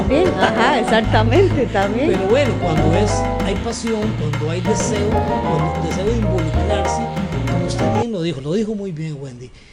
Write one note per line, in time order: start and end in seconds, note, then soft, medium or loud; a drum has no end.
0.00 0.22 D2 medium
0.00 0.38 E3 soft
0.00 0.39 F#3 soft
0.10 0.25 C4 medium
0.10 0.25 F#4 medium
0.10 0.25 A4 medium
0.10 0.25 C5 medium
0.10 high conga soft
0.24 0.98 G1 medium
0.24 0.41 D4 medium
0.24 0.41 F#4 medium
0.24 0.41 A4 medium
0.24 0.41 D5 medium
0.24 high bongo medium
0.24 low bongo medium
0.24 high conga medium
0.24 high timbale medium
0.24 low timbale medium
0.24 short guiro medium
0.40 0.57 E4 medium
0.40 0.56 E5 medium
0.40 high bongo soft
0.40 high conga medium
0.40 high timbale medium
0.40 short guiro medium
0.56 1.01 F#3 medium
0.56 1.02 A3 soft
0.56 1.02 B3 medium
0.56 0.87 F#4 medium
0.56 0.87 B4 medium
0.56 0.87 D5 medium
0.56 0.86 F#5 medium
0.56 high bongo medium
0.56 high conga soft
0.56 high timbale medium
0.56 long guiro medium
0.72 high conga soft
0.72 high timbale medium
0.87 high bongo medium
0.87 high conga loud
0.87 high timbale medium
0.87 low timbale medium
0.87 short guiro medium
1.04 1.48 G#1 medium
1.04 high conga soft
1.04 high timbale medium
1.04 short guiro medium
1.19 1.79 D3 soft
1.19 1.79 F3 soft
1.19 1.80 B3 medium
1.19 high bongo medium
1.19 high conga soft
1.19 long guiro medium
1.35 high conga soft
1.35 high timbale medium
1.50 2.24 A1 medium
1.50 high bongo medium
1.50 low bongo medium
1.50 high conga soft
1.50 low timbale medium
1.50 short guiro medium
1.67 short guiro medium
1.82 2.27 C3 medium
1.82 2.28 G3 medium
1.82 2.28 B3 medium
1.82 high bongo medium
1.82 high conga soft
1.82 high timbale medium
1.82 long guiro medium
1.98 high bongo soft
1.98 high conga soft
2.13 2.59 F#4 medium
2.13 2.58 F#5 medium
2.13 high bongo medium
2.13 high conga loud
2.13 high timbale medium
2.13 low timbale medium
2.13 short guiro medium
2.29 2.59 G#1 medium
2.29 high bongo soft
2.29 high timbale medium
2.29 short guiro medium
2.45 2.91 D3 soft
2.45 2.91 F#3 soft
2.45 2.91 C4 medium
2.45 high bongo medium
2.45 high conga soft
2.45 low conga medium
2.45 high timbale medium
2.61 2.76 G#1 medium
2.61 2.77 F4 medium
2.61 2.77 F5 loud
2.61 high conga soft
2.76 3.50 G1 loud
2.76 2.93 F#4 medium
2.76 2.93 D5 medium
2.76 2.93 D#5 medium
2.76 2.93 F#5 medium
2.76 high bongo medium
2.76 low bongo medium
2.76 high conga medium
2.76 high timbale loud
2.76 low timbale medium
2.76 short guiro medium
2.93 3.09 G#4 medium
2.93 3.09 D5 medium
2.93 3.09 D#5 medium
2.93 3.09 G#5 medium
2.93 high bongo soft
2.93 high conga medium
2.93 high timbale medium
2.93 short guiro medium
3.08 4.30 E3 medium
3.08 4.31 A3 medium
3.08 4.31 B3 medium
3.08 3.39 B4 medium
3.08 3.39 E5 medium
3.08 3.39 G5 medium
3.08 3.38 B5 loud
3.08 high bongo medium
3.08 high conga soft
3.08 high timbale medium
3.08 long guiro medium
3.24 high conga soft
3.24 high timbale medium
3.40 high bongo medium
3.40 high conga loud
3.40 high timbale medium
3.40 low timbale medium
3.40 short guiro medium
3.55 3.99 D2 medium
3.55 high conga soft
3.55 high timbale medium
3.55 short guiro medium
3.71 high bongo medium
3.71 high conga soft
3.71 long guiro medium
3.87 high conga soft
3.87 high timbale medium
4.02 4.75 A#1 medium
4.02 high bongo medium
4.02 low bongo medium
4.02 high conga soft
4.02 low timbale medium
4.02 short guiro medium
4.18 high conga medium
4.18 short guiro medium
4.33 high bongo medium
4.33 high conga soft
4.33 high timbale medium
4.33 long guiro medium
4.49 high bongo soft
4.49 high conga soft
4.65 5.10 A#4 medium
4.65 5.10 D5 medium
4.65 5.10 F5 medium
4.65 5.10 A#5 medium
4.65 high bongo medium
4.65 high conga medium
4.65 high timbale medium
4.65 low timbale medium
4.65 short guiro medium
4.76 high conga medium
4.80 5.10 F2 medium
4.80 5.27 D3 medium
4.80 5.27 G#3 medium
4.80 5.27 B3 medium
4.80 high bongo loud
4.80 high timbale medium
4.80 short guiro medium
4.86 low conga medium
4.96 high bongo medium
4.96 low conga medium
4.96 high timbale loud
4.96 long guiro medium
5.07 low conga medium
5.12 5.27 F2 medium
5.12 5.28 G#4 medium
5.12 5.29 D5 medium
5.12 5.29 F5 medium
5.12 5.28 G#5 medium
5.12 high bongo medium
5.12 high timbale medium
5.17 low conga medium
5.23 high timbale medium
5.28 6.01 D#2 medium
5.28 5.45 A#4 medium
5.28 5.45 D5 medium
5.28 5.44 F5 medium
5.28 5.44 A#5 medium
5.28 low bongo medium
5.28 short guiro medium
5.38 low conga medium
5.43 5.60 B4 medium
5.43 5.60 F5 medium
5.43 5.60 G#5 medium
5.43 5.60 B5 loud
5.43 low bongo medium
5.43 low timbale medium
5.43 short guiro medium
5.49 low conga medium
5.59 5.90 C5 medium
5.59 5.90 F5 medium
5.59 5.90 G5 medium
5.59 5.90 C6 medium
5.59 high bongo medium
5.59 high conga soft
5.59 high timbale medium
5.59 long guiro medium
5.75 6.20 F3 medium
5.75 6.20 G3 medium
5.75 6.21 C4 medium
5.75 high conga soft
5.75 high timbale medium
5.91 high bongo medium
5.91 high conga medium
5.91 high timbale medium
5.91 low timbale medium
5.91 short guiro medium
6.07 6.51 A#1 medium
6.07 high conga soft
6.07 high timbale medium
6.07 short guiro medium
6.22 6.53 D#4 medium
6.22 6.53 A#4 medium
6.22 6.53 C5 soft
6.22 6.52 D#5 medium
6.22 high bongo medium
6.22 high conga soft
6.22 long guiro medium
6.38 high conga soft
6.38 high timbale medium
6.54 7.27 D#2 medium
6.54 6.70 F4 medium
6.54 6.70 A#4 medium
6.54 6.68 C5 medium
6.54 6.70 F5 medium
6.54 high bongo medium
6.54 low bongo medium
6.54 high conga soft
6.54 low timbale medium
6.54 short guiro medium
6.69 6.85 G4 medium
6.69 6.85 C5 medium
6.69 6.85 D#5 medium
6.69 6.85 G5 loud
6.69 short guiro medium
6.85 7.01 A#4 medium
6.85 7.01 F5 medium
6.85 7.01 G5 medium
6.85 7.01 A#5 loud
6.85 high bongo medium
6.85 high conga soft
6.85 high timbale medium
6.85 long guiro medium
7.01 high bongo soft
7.01 high conga soft
7.16 high bongo medium
7.16 high conga medium
7.16 high timbale medium
7.16 low timbale medium
7.16 short guiro medium
7.32 7.62 A#1 loud
7.32 7.78 C3 medium
7.32 7.77 C#3 medium
7.32 7.78 F3 medium
7.32 7.78 G3 soft
7.32 high bongo soft
7.32 high timbale medium
7.32 short guiro medium
7.47 7.78 F4 medium
7.47 7.78 C5 medium
7.47 7.78 C#5 medium
7.47 7.78 F5 medium
7.47 high bongo medium
7.47 high conga soft
7.47 low conga medium
7.47 high timbale medium
7.47 long guiro medium
7.64 7.79 A#1 medium
7.64 high conga soft
7.75 7.78 F#5 medium
7.75 high timbale medium
7.75 low timbale medium
7.79 8.02 G#1 medium
7.79 7.96 G4 medium
7.79 7.95 C#5 medium
7.79 7.95 D#5 medium
7.79 7.95 G5 medium
7.79 high bongo medium
7.79 low bongo medium
7.79 high conga medium
7.79 short guiro medium
7.95 8.02 G#4 medium
7.95 8.02 G#5 medium
7.95 high bongo soft
7.95 high conga medium
7.95 high timbale medium
7.95 short guiro medium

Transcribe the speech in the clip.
también, ajá, exactamente, también. Pero bueno, cuando es, hay pasión, cuando hay deseo, cuando deseo de involucrarse, como usted bien lo dijo, lo dijo muy bien Wendy,